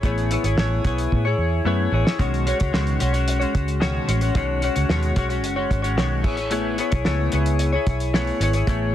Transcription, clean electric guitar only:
0.04 A3 B3 E4 G#4 C#5
0.31 B3 E4 G#4 C#5
0.45 E4 G#4 C#5
0.58 A3 B3 E4 G#4 C#5
0.84 B3 E4 G#4 C#5
1.25 E4 G#4 C#5
1.65 A3 B3 E4 G#4 C#5
1.91 B3 E4 G#4 C#5
2.05 E4 G#4 C#5
2.19 B2 D#3 G#3 C#4 F#4 C#5
2.46 G#3 C#4 F#4 C#5
2.59 G#3 C#4 F#4 C#5
2.72 B2 D#3 G#3 C#4 F#4 C#5
2.99 G#3 C#4 F#4 C#5
3.13 G#3 C#4 F#4 C#5
3.39 G#3 C#4 F#4 C#5
3.80 B2 D#3 G#3 C#4 F#4 C#5
4.08 G#3 C#4 F#4 C#5
4.22 G#3 C#4 F#4 C#5
4.35 B2 D#3 G#3 C#4 F#4 C#5
4.62 G#3 C#4 F#4 C#5
4.75 G#3 C#4 F#4 C#5
4.89 B2 D#3 G#3 C#4 F#4 C#5
5.16 G#3 C#4 F#4 C#5
5.29 G#3 C#4 F#4 C#5
5.56 G#3 C#4 F#4 C#5
5.82 G#3 C#4 F#4 C#5
5.97 B2 D#3 G#3 C#4 F#4 C#5
6.23 B3 E4 G#4 C#5
6.37 E4 G#4 C#5
6.50 A3 B3 E4 G#4 C#5
6.78 B3 E4 G#4 C#5
6.91 E4 G#4 C#5
7.05 A3 B3 E4 G#4 C#5
7.32 B3 E4 G#4 C#5
7.72 E4 G#4 C#5
8.14 A3 B3 E4 G#4 C#5
8.40 B3 E4 G#4 C#5
8.54 E4 G#4 C#5
8.68 A3 B3 E4 G#4 C#5

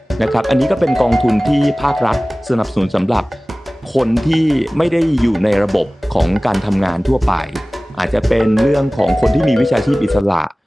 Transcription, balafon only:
0.26 A4
0.45 C#5
0.61 E5
0.87 F#5
0.96 E5
1.12 F#5
1.40 F#5
1.45 E5
1.61 E5
1.84 A5
1.88 F#5
1.96 E5
2.12 E5
8.40 A4
8.57 C#5
8.99 E5
9.08 F#5
9.23 E5
9.40 C#5
9.56 B4
9.88 A4 B4
10.08 B4

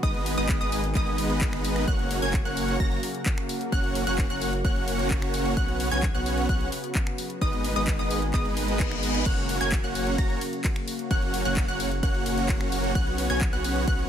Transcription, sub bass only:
0.03 G#1
0.38 G#1
0.61 G#1
0.95 G#1
1.88 F#1
2.22 F#1
2.45 F#1
2.80 F#1
3.72 F#1
4.07 F#1
4.30 F#1
4.65 F#1
5.57 B1
5.91 B1
6.15 B1
6.49 B1
7.42 G#1
7.76 G#1
7.99 G#1
8.34 G#1
9.26 F#1
9.61 F#1
9.84 F#1
10.18 F#1
11.11 F#1
11.45 F#1
11.68 F#1
12.03 F#1
12.95 B1
13.30 B1
13.53 B1
13.88 B1

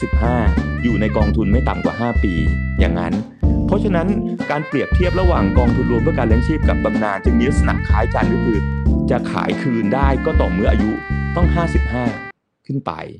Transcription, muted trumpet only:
Already playing: C5
0.26 A4
0.47 A#4
0.58 D5
0.78 E5
1.09 C5
1.21 D5
1.43 E5
1.73 F5
1.85 D5
2.05 E5
4.40 B4
4.62 C5
4.71 D5
5.03 A#4
5.35 A#4
5.55 C5
5.66 A#4
5.99 A4
6.20 G4
6.31 A#4
6.57 A#4
6.62 A4
7.20 A4
7.27 G4
7.78 A4
8.11 A#4
9.51 E4
9.84 E4
10.16 F4
10.80 G4
11.45 A4
12.09 G4

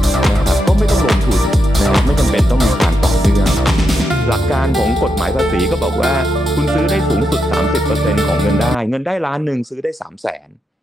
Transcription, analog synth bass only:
0.03 C2
0.14 C2
0.35 C2
0.46 C2
0.89 C2
1.32 A#1
1.75 C2
1.85 C2
2.07 C2
2.17 C2
2.60 C2
3.03 A#1
3.46 C2
3.57 C2
3.78 C2
3.89 C2
4.10 D2

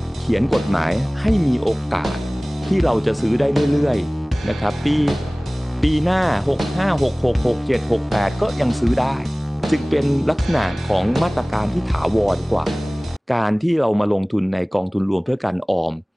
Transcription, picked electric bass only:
Already playing: E1
0.16 E1
0.53 D2
0.91 C#2
1.29 D2
1.68 D2
2.05 B1
2.42 D2
2.80 D2
3.18 D2
3.57 D#2
4.31 E1
4.70 E1
5.08 E1
5.46 B1
5.83 E1
6.22 E1
6.59 D2
6.98 E1
7.35 D2
7.73 D2
8.11 B1
8.49 D2
8.87 D2
9.25 D2
9.63 D#2
10.39 E1
10.76 E1
11.14 E1
11.53 B1
11.90 E1
12.29 E1
12.67 D2
13.05 E1

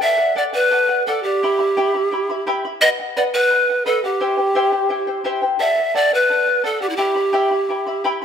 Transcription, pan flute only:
0.03 E5
0.38 D5
0.55 B4
1.07 A4
1.23 G4
2.81 D#5
3.17 D5
3.34 B4
3.86 A4
4.04 G4
5.60 E5
5.96 D5
6.14 B4
6.65 A4
6.82 G4
6.89 E4
6.96 G4

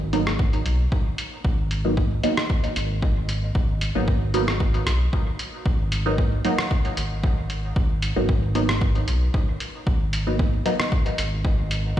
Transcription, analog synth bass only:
Already playing: G#1
0.66 B1
1.45 G#1
2.76 G#1
3.55 G#1
3.95 G#1
4.87 B1
5.66 G#1
6.97 G#1
7.76 G#1
8.16 G#1
9.08 B1
9.87 G#1
11.18 G#1

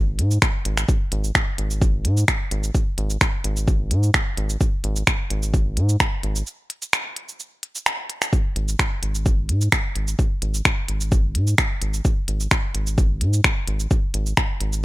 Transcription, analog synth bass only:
Already playing: G#1
0.19 G#2
0.65 G#1
1.12 G#1
1.58 G#1
2.05 G#2
2.51 G#1
2.98 G#1
3.44 G#1
3.91 G#2
4.37 G#1
4.84 G#1
5.30 G#1
5.77 G#2
6.23 G#1
8.56 G#1
9.03 G#1
9.49 G#2
9.96 G#1
10.42 G#1
10.89 G#1
11.35 G#2
11.82 G#1
12.28 G#1
12.75 G#1
13.21 G#2
13.68 G#1
14.14 G#1
14.61 G#1

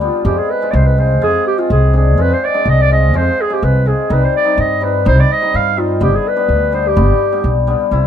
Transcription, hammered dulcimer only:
0.01 G3 B3 D4
0.25 G#3 C4 F4
0.62 G#3 C4 F4
0.98 G#3 C4 F4
1.22 G#3 C4 F4
1.58 G#3 C4 F4
1.93 G#3 C4 D4
2.17 G#3 C4 F4
2.54 G#3 C4 D4
2.91 G#3 C4 F4
3.14 G#3 C4 F4
3.50 G#3 C4 F4
3.86 G#3 C4 F4
4.09 G3 C4 D#4
4.44 G3 C4 D#4
4.81 G3 C4 D#4
5.05 G3 C4 D#4
5.41 G3 C4 D#4
5.77 G3 C4 D#4
6.00 G3 B3 D4
6.36 G3 B3 D4
6.72 G3 B3 D4
6.96 G3 B3 D4
7.32 G3 B3 D4
7.67 G3 B3 D4
7.91 G3 C4 E4

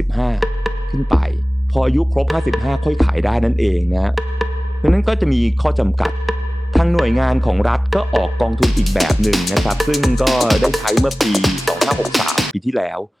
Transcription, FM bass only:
Already playing: F1
1.13 C2
3.00 C2
4.88 C2
6.75 C2
8.63 F1
9.10 G#1
9.57 F2
10.03 F1
10.41 F1
10.64 F2
11.21 F1
11.35 G1
11.81 F2
12.05 G#1
12.38 F1

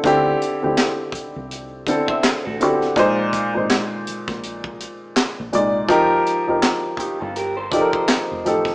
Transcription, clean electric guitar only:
2.08 C5 E5
2.23 A4 C5
2.45 F#4 A4
6.99 D#4 G4
7.20 F4 A4
7.36 G4 A#4
7.57 A4 C5
7.71 A#4 D5
7.92 C5 D#5

